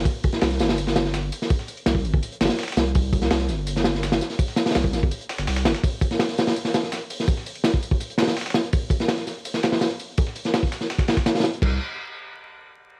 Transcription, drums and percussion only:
0.05 kick, open hi-hat, tambourine
0.24 kick, open hi-hat, tambourine
0.33 snare, closed hi-hat
0.41 snare, open hi-hat
0.51 snare, closed hi-hat
0.59 snare, open hi-hat, tambourine
0.69 snare, open hi-hat
0.78 open hi-hat, tambourine
0.87 snare
0.96 snare, open hi-hat, tambourine
1.05 snare
1.14 snare, open hi-hat, tambourine
1.32 open hi-hat, tambourine
1.42 snare
1.50 kick, open hi-hat, tambourine
1.59 snare
1.68 open hi-hat, tambourine
1.77 closed hi-hat
1.86 snare, open hi-hat, tambourine
1.95 kick
2.05 open hi-hat, tambourine
2.13 kick
2.22 open hi-hat, tambourine
2.32 closed hi-hat
2.41 snare, open hi-hat, tambourine
2.44 snare, open hi-hat
2.49 snare, closed hi-hat, open hi-hat
2.58 snare, open hi-hat
2.63 snare, open hi-hat
2.68 snare, open hi-hat
2.72 snare, open hi-hat
2.77 snare, open hi-hat, tambourine
2.86 closed hi-hat
2.95 kick, open hi-hat, tambourine
3.13 kick, open hi-hat, tambourine
3.22 snare, closed hi-hat
3.31 snare, open hi-hat
3.39 snare, closed hi-hat
3.49 snare, open hi-hat, tambourine
3.67 open hi-hat, tambourine
3.76 snare
3.84 snare, open hi-hat, tambourine
3.95 snare
4.03 snare, open hi-hat, tambourine
4.12 snare, open hi-hat
4.21 snare, tambourine
4.30 snare, open hi-hat
4.39 kick, open hi-hat, tambourine
4.48 snare
4.56 snare, open hi-hat, tambourine
4.66 snare, closed hi-hat, open hi-hat
4.70 snare, open hi-hat
4.75 snare, open hi-hat, tambourine
4.84 kick
4.93 snare, open hi-hat, tambourine
5.03 kick
5.11 open hi-hat, tambourine
5.21 closed hi-hat
5.29 snare, open hi-hat
5.39 snare, open hi-hat
5.47 snare, open hi-hat
5.57 snare, open hi-hat
5.65 snare, open hi-hat
5.75 snare, closed hi-hat, open hi-hat
5.84 kick, open hi-hat, tambourine
6.01 kick, open hi-hat, tambourine
6.11 snare, closed hi-hat
6.19 snare, open hi-hat
6.28 snare, closed hi-hat
6.38 snare, open hi-hat, tambourine
6.47 snare, open hi-hat
6.56 open hi-hat, tambourine
6.65 snare
6.74 snare, open hi-hat, tambourine
6.83 snare
6.92 snare, open hi-hat, tambourine
7.10 open hi-hat, tambourine
7.20 snare
7.28 kick, open hi-hat, tambourine
7.37 snare
7.46 open hi-hat, tambourine
7.55 closed hi-hat
7.64 snare, open hi-hat, tambourine
7.74 kick
7.82 open hi-hat, tambourine
7.91 kick
8.00 open hi-hat, tambourine
8.10 closed hi-hat
8.18 snare, open hi-hat, tambourine
8.22 snare, open hi-hat
8.27 snare, closed hi-hat, open hi-hat
8.37 snare, open hi-hat
8.41 snare, open hi-hat
8.46 snare, open hi-hat
8.50 snare, open hi-hat
8.54 snare, open hi-hat, tambourine
8.64 closed hi-hat
8.73 kick, open hi-hat, tambourine
8.90 kick, open hi-hat, tambourine
9.00 snare, closed hi-hat
9.09 snare, open hi-hat
9.17 snare, closed hi-hat
9.27 snare, open hi-hat, tambourine
9.45 open hi-hat, tambourine
9.54 snare
9.63 snare, open hi-hat
9.72 snare, open hi-hat
9.81 snare, open hi-hat, tambourine
9.91 closed hi-hat
9.99 open hi-hat, tambourine
10.18 kick, open hi-hat, tambourine
10.27 snare
10.36 open hi-hat, tambourine
10.45 snare, closed hi-hat
10.54 snare, open hi-hat, tambourine
10.63 kick
10.72 snare, open hi-hat, tambourine
10.81 snare
10.90 snare, open hi-hat
10.99 kick, snare, open hi-hat
11.08 snare, open hi-hat
11.17 kick, snare, open hi-hat
11.26 snare, open hi-hat, tambourine
11.35 snare, open hi-hat
11.39 snare, open hi-hat
11.44 snare, open hi-hat, tambourine
11.54 closed hi-hat
11.62 kick, crash

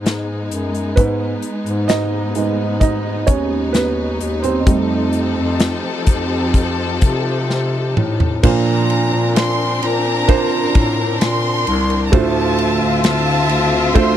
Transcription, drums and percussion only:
0.06 snare, closed hi-hat
0.51 closed hi-hat
0.74 closed hi-hat
0.97 kick, closed hi-hat
1.42 closed hi-hat
1.66 closed hi-hat
1.89 snare, closed hi-hat
2.35 closed hi-hat
2.81 kick, closed hi-hat
3.27 kick, closed hi-hat
3.74 snare, closed hi-hat
4.21 closed hi-hat
4.44 closed hi-hat
4.67 kick, closed hi-hat
5.13 closed hi-hat
5.60 snare, closed hi-hat
6.07 kick, closed hi-hat
6.54 kick, closed hi-hat
7.01 kick, closed hi-hat
7.50 snare
7.97 mid tom
8.20 floor tom
8.43 kick, crash
8.90 ride
9.36 snare, ride
9.83 ride
10.29 kick, ride
10.75 kick, ride
11.21 snare, ride
11.67 ride
11.90 ride
12.13 kick, ride
12.58 ride
13.04 snare, ride
13.49 ride
13.95 kick, ride

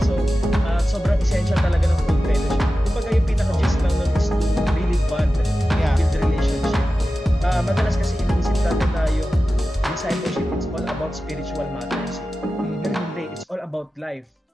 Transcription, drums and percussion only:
0.01 kick, closed hi-hat, high bongo, shaker
0.18 shaker
0.28 closed hi-hat, open hi-hat, shaker
0.43 closed hi-hat, high bongo, high conga, shaker
0.53 kick, snare, clap, closed hi-hat, shaker
0.69 high bongo, low conga
0.79 snare, closed hi-hat, open hi-hat, shaker
0.95 closed hi-hat, shaker
1.05 kick, closed hi-hat, high bongo, shaker
1.21 closed hi-hat, high conga
1.31 closed hi-hat, open hi-hat, high bongo, shaker
1.47 snare, closed hi-hat, shaker
1.57 kick, snare, clap, closed hi-hat, high conga, shaker
1.72 snare, closed hi-hat, high bongo
1.83 closed hi-hat, open hi-hat, shaker
1.98 closed hi-hat, high bongo, high conga, shaker
2.09 kick, closed hi-hat, shaker
2.24 closed hi-hat, high bongo, shaker
2.35 open hi-hat, shaker
2.50 closed hi-hat, high bongo, high conga, shaker
2.60 kick, snare, clap, closed hi-hat, shaker
2.76 low conga
2.86 closed hi-hat, open hi-hat, high bongo, high conga, shaker
3.01 closed hi-hat, shaker
3.12 kick, closed hi-hat, high bongo, shaker
3.28 closed hi-hat, high conga
3.37 closed hi-hat, open hi-hat, shaker
3.54 closed hi-hat, high bongo, shaker
3.63 kick, snare, clap, closed hi-hat, high conga, shaker
3.79 closed hi-hat, high bongo
3.89 closed hi-hat, open hi-hat, shaker
4.05 closed hi-hat, high conga, shaker
4.15 kick, closed hi-hat, high bongo, shaker
4.31 shaker
4.41 closed hi-hat, open hi-hat, high bongo, shaker
4.57 closed hi-hat, high conga, shaker
4.67 kick, snare, clap, closed hi-hat, shaker
4.83 high bongo, low conga
4.93 snare, closed hi-hat, open hi-hat, shaker
5.08 closed hi-hat, high bongo, shaker
5.19 kick, closed hi-hat, shaker
5.34 closed hi-hat, high conga
5.45 closed hi-hat, open hi-hat, high bongo, shaker
5.61 snare, closed hi-hat, shaker
5.71 kick, snare, clap, closed hi-hat, high bongo, high conga, shaker
5.86 snare, closed hi-hat
5.97 closed hi-hat, open hi-hat, shaker
6.12 closed hi-hat, high bongo, high conga, shaker
6.22 kick, closed hi-hat, shaker
6.38 closed hi-hat, high bongo, shaker
6.48 open hi-hat, shaker
6.63 closed hi-hat, high conga, shaker
6.74 kick, snare, clap, closed hi-hat, high bongo, shaker
6.90 low conga
7.00 closed hi-hat, open hi-hat, high bongo, high conga, shaker
7.16 closed hi-hat, shaker
7.26 kick, closed hi-hat, shaker
7.41 closed hi-hat, high bongo, high conga
7.52 closed hi-hat, open hi-hat, shaker
7.67 closed hi-hat, high bongo, shaker
7.77 kick, snare, clap, closed hi-hat, high conga, shaker
7.93 closed hi-hat
8.03 closed hi-hat, open hi-hat, high bongo, shaker
8.19 closed hi-hat, high conga, shaker
8.29 kick, closed hi-hat, high bongo, shaker
8.45 closed hi-hat, shaker
8.55 snare, closed hi-hat, open hi-hat, shaker
8.71 closed hi-hat, high bongo, high conga, shaker
8.81 kick, snare, clap, closed hi-hat, shaker
8.96 closed hi-hat, high bongo, low conga
9.07 clap, closed hi-hat, open hi-hat, shaker
9.22 closed hi-hat, shaker
9.33 kick, closed hi-hat, high bongo, shaker
9.48 closed hi-hat, high conga, shaker
9.59 closed hi-hat, open hi-hat, high bongo, shaker
9.74 snare, closed hi-hat, shaker
9.85 snare, clap, closed hi-hat, high conga, shaker
10.00 snare, closed hi-hat, high bongo, shaker
10.10 snare, closed hi-hat, open hi-hat, shaker
10.26 snare, closed hi-hat, high bongo, high conga, shaker
10.78 closed hi-hat
10.88 clap
11.30 closed hi-hat
11.55 closed hi-hat
11.81 closed hi-hat
11.91 clap
12.07 closed hi-hat
12.33 closed hi-hat
12.85 closed hi-hat
12.95 clap
13.36 closed hi-hat

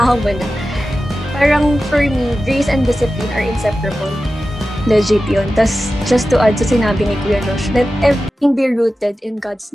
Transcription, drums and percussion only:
0.05 kick, open hi-hat
0.23 kick, open hi-hat
0.41 snare, open hi-hat
0.59 open hi-hat
0.75 kick, open hi-hat
0.93 kick, open hi-hat
1.10 snare, open hi-hat
1.29 open hi-hat
1.45 kick, open hi-hat
1.62 kick, open hi-hat
1.81 snare, open hi-hat
1.97 kick, open hi-hat
2.15 kick, open hi-hat
2.32 kick, open hi-hat
2.50 snare, open hi-hat
2.67 kick, open hi-hat
2.85 kick, open hi-hat
3.02 kick, open hi-hat
3.20 snare, open hi-hat
3.38 open hi-hat
3.55 kick, open hi-hat
3.73 kick, open hi-hat
3.91 snare, open hi-hat
4.08 open hi-hat
4.25 kick, open hi-hat
4.43 kick, open hi-hat
4.60 snare, open hi-hat
4.78 kick, open hi-hat
4.97 snare
5.31 mid tom
5.48 floor tom
5.66 kick, crash, china
5.92 kick
6.01 snare, china
6.18 kick
6.27 kick
6.34 kick, china
6.62 kick
6.71 snare, china
6.88 kick
6.97 kick
7.06 kick, china
7.32 kick
7.41 snare, china
7.58 kick
7.67 kick
7.76 kick, china
8.02 kick
8.10 snare, china

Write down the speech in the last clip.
Ako muna. Parang for me, grace and discipline are inseparable. Legit yun. Tas, just to add sa sinabi ni Kuya Josh, let everything be rooted in God's